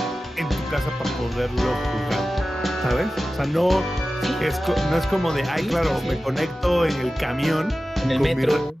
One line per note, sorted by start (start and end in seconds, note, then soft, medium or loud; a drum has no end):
0.00 0.20 G2 medium
0.00 0.21 F#3 loud
0.00 0.23 B3 medium
0.00 0.29 B3 medium
0.00 0.29 D4 medium
0.00 0.20 F#4 medium
0.00 0.23 F#4 medium
0.00 0.29 F#4 medium
0.00 0.29 G4 medium
0.00 0.30 B4 loud
0.00 0.23 D5 medium
0.00 0.23 D5 loud
0.00 0.23 D6 loud
0.10 muted upright bass stroke medium
0.24 0.47 D2 loud
0.24 ride medium
0.37 0.46 B3 medium
0.37 0.45 D4 medium
0.37 0.45 F#4 medium
0.37 0.45 B4 medium
0.37 ride soft
0.51 0.74 C2 loud
0.51 1.27 C3 medium
0.51 0.82 G3 medium
0.51 1.29 G3 medium
0.51 0.82 C4 medium
0.51 1.29 E4 medium
0.51 0.83 E4 medium
0.51 0.83 G4 medium
0.51 1.15 C5 loud
0.51 1.29 C5 loud
0.51 0.83 C5 loud
0.51 1.15 C6 loud
0.51 kick loud
0.51 snare loud
0.51 ride medium
0.51 tambourine medium
0.65 snare soft
0.78 1.00 B1 medium
0.78 kick medium
0.78 ride medium
1.04 1.27 C2 loud
1.04 1.13 G3 medium
1.04 1.36 B3 medium
1.04 1.14 C4 medium
1.04 1.36 C4 medium
1.04 1.14 E4 medium
1.04 1.36 E4 medium
1.04 1.36 G4 medium
1.04 1.36 B4 loud
1.04 1.14 B4 medium
1.04 snare loud
1.04 ride medium
1.04 tambourine loud
1.22 1.31 E4 medium
1.22 1.31 E5 medium
1.30 1.53 F#1 loud
1.30 1.40 F#4 medium
1.30 1.40 F#5 medium
1.30 ride medium
1.41 1.49 G4 medium
1.41 1.49 G5 medium
1.48 1.57 A4 medium
1.48 1.57 A5 loud
1.58 1.80 G1 loud
1.58 2.34 G2 medium
1.58 2.15 D3 loud
1.58 2.10 G3 medium
1.58 1.89 B3 loud
1.58 1.89 D4 medium
1.58 2.07 D4 medium
1.58 2.10 F#4 medium
1.58 1.89 F#4 loud
1.58 1.89 G4 loud
1.58 2.10 B4 medium
1.58 1.89 B4 loud
1.58 2.10 B5 loud
1.58 kick loud
1.58 snare loud
1.58 ride medium
1.58 tambourine loud
1.85 2.30 B1 loud
1.85 kick medium
1.85 ride medium
1.98 ride soft
2.10 2.20 G3 medium
2.10 2.43 G3 loud
2.10 2.37 B3 medium
2.10 2.20 D4 loud
2.10 2.37 D4 medium
2.10 2.20 F#4 loud
2.10 2.38 F#4 medium
2.10 2.38 G4 medium
2.10 2.20 B4 loud
2.10 2.38 B4 medium
2.10 snare loud
2.10 ride medium
2.10 tambourine loud
2.37 2.83 D2 loud
2.37 3.14 D3 medium
2.37 2.96 F#3 loud
2.37 3.42 A3 medium
2.37 3.02 C4 medium
2.37 3.02 D4 medium
2.37 2.92 F#4 medium
2.37 3.42 A4 loud
2.37 3.02 A4 medium
2.37 3.02 C5 medium
2.37 3.42 D5 loud
2.37 3.42 A5 loud
2.37 kick loud
2.37 ride medium
2.50 2.58 A3 medium
2.50 2.58 D4 medium
2.50 2.58 G4 medium
2.50 2.58 C5 medium
2.64 snare loud
2.64 ride medium
2.64 tambourine medium
2.78 snare soft
2.90 3.14 D2 loud
2.90 3.45 E4 medium
2.90 kick medium
2.90 ride medium
2.95 3.46 E3 medium
3.17 3.40 C2 loud
3.17 3.26 A3 medium
3.17 3.49 C4 medium
3.17 3.26 D4 medium
3.17 3.49 D4 medium
3.17 3.27 G4 medium
3.17 3.49 G4 medium
3.17 3.49 A4 medium
3.17 3.27 C5 medium
3.17 3.49 C5 medium
3.17 snare loud
3.17 ride medium
3.17 tambourine medium
3.44 3.66 F#1 medium
3.44 ride medium
3.70 3.93 G1 medium
3.70 4.47 G2 medium
3.70 4.01 D3 loud
3.70 4.49 B3 medium
3.70 4.02 B3 loud
3.70 4.03 D4 loud
3.70 3.96 D4 medium
3.70 4.49 F#4 medium
3.70 4.03 F#4 medium
3.70 4.03 G4 loud
3.70 4.03 B4 loud
3.70 4.49 D5 loud
3.70 4.49 D6 loud
3.70 kick loud
3.70 snare loud
3.70 ride medium
3.70 tambourine medium
3.97 4.43 B1 medium
3.97 4.52 F#3 loud
3.97 4.51 F#4 medium
3.97 kick medium
3.97 ride medium
4.23 4.33 G3 medium
4.23 4.55 B3 medium
4.23 4.33 D4 loud
4.23 4.55 D4 medium
4.23 4.33 F#4 loud
4.23 4.56 F#4 medium
4.23 4.56 G4 medium
4.23 4.56 B4 medium
4.23 4.34 B4 loud
4.23 snare loud
4.23 ride medium
4.23 tambourine medium
4.50 4.73 D2 loud
4.50 5.27 G3 loud
4.50 5.26 G4 medium
4.50 ride medium
4.63 4.71 G3 medium
4.63 4.71 D4 medium
4.63 4.71 F#4 medium
4.63 4.71 B4 medium
4.63 ride soft
4.76 5.00 C2 loud
4.76 5.53 C3 medium
4.76 5.55 G3 medium
4.76 5.09 G3 medium
4.76 5.09 C4 medium
4.76 5.55 E4 medium
4.76 5.09 E4 medium
4.76 5.09 G4 medium
4.76 5.55 C5 loud
4.76 5.55 C5 medium
4.76 5.09 C5 medium
4.76 5.55 B5 loud
4.76 kick loud
4.76 snare loud
4.76 ride medium
4.76 tambourine medium
4.91 snare soft
5.03 muted upright bass stroke soft
5.03 kick medium
5.03 ride medium
5.17 5.28 B1 medium
5.29 5.42 B1 medium
5.29 5.39 G3 medium
5.29 5.40 C4 medium
5.29 5.62 C4 medium
5.29 5.40 E4 medium
5.29 5.62 E4 medium
5.29 5.62 G4 medium
5.29 5.62 B4 medium
5.29 5.40 B4 medium
5.29 5.62 C5 loud
5.29 tambourine loud
5.43 snare medium
5.56 5.68 C2 medium
5.56 snare medium
5.70 5.82 C2 medium
5.70 snare loud
5.82 6.06 G1 medium
5.82 6.60 G2 medium
5.82 6.00 B3 medium
5.82 6.15 D4 medium
5.82 6.36 F#4 medium
5.82 6.16 F#4 medium
5.82 6.15 G4 medium
5.82 6.16 B4 medium
5.82 6.36 F#5 loud
5.82 kick loud
5.82 snare loud
5.82 crash loud
5.82 tambourine medium
5.99 6.40 A3 medium
6.10 6.56 B1 medium
6.10 kick medium
6.10 closed hi-hat medium
6.36 6.46 B3 medium
6.36 6.66 B3 medium
6.36 6.46 D4 medium
6.36 6.63 D4 medium
6.36 6.47 F#4 loud
6.36 6.64 F#4 medium
6.36 6.63 G4 medium
6.36 6.64 B4 medium
6.36 6.47 B4 medium
6.36 snare loud
6.36 closed hi-hat loud
6.36 tambourine medium
6.63 7.09 D2 loud
6.63 7.40 D3 medium
6.63 7.06 C4 loud
6.63 7.28 D4 medium
6.63 7.28 G4 medium
6.63 7.68 A4 medium
6.63 7.28 A4 medium
6.63 7.28 C5 medium
6.63 7.68 A5 loud
6.63 kick loud
6.63 closed hi-hat medium
6.76 6.85 A3 soft
6.76 6.84 D4 soft
6.76 6.84 G4 soft
6.76 6.84 C5 medium
6.89 snare loud
6.89 closed hi-hat medium
6.89 tambourine medium
7.05 7.46 E4 loud
7.16 7.39 D2 medium
7.16 kick medium
7.16 closed hi-hat medium
7.43 7.66 C2 medium
7.43 7.52 A3 medium
7.43 7.53 D4 medium
7.43 7.75 D4 medium
7.43 7.71 D4 loud
7.43 7.75 G4 medium
7.43 7.53 G4 medium
7.43 7.75 A4 medium
7.43 7.53 C5 medium
7.43 7.76 C5 medium
7.43 snare loud
7.43 closed hi-hat medium
7.43 tambourine medium
7.70 7.93 F#1 loud
7.70 8.47 E4 loud
7.70 kick medium
7.70 closed hi-hat medium
7.96 8.19 G1 medium
7.96 8.71 G2 medium
7.96 8.29 D4 medium
7.96 8.29 F#4 medium
7.96 8.29 G4 medium
7.96 8.71 B4 medium
7.96 8.29 B4 medium
7.96 8.71 B5 loud
7.96 kick loud
7.96 snare loud
7.96 closed hi-hat loud
7.96 tambourine medium
8.23 8.69 B1 medium
8.23 kick medium
8.23 closed hi-hat medium
8.49 8.59 B3 medium
8.49 8.71 D4 medium
8.49 8.60 D4 medium
8.49 8.71 F#4 medium
8.49 8.60 F#4 medium
8.49 8.71 G4 medium
8.49 8.71 B4 loud
8.49 8.60 B4 medium
8.49 snare loud
8.49 closed hi-hat medium
8.49 tambourine medium